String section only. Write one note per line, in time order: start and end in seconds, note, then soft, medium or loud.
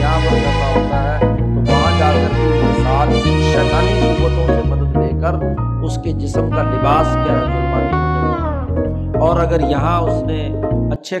0.00 1.17 D#4 medium
0.00 1.18 G#4 medium
0.00 1.21 B4 loud
1.68 2.30 F4 medium
1.68 2.58 G#4 medium
1.68 2.11 D5 loud
2.31 3.20 D4 medium
2.31 3.20 F4 medium
2.31 3.04 A#4 loud
3.10 3.25 D5 loud
3.24 4.59 F#4 medium
3.24 4.60 A#4 medium
3.24 4.64 D#5 loud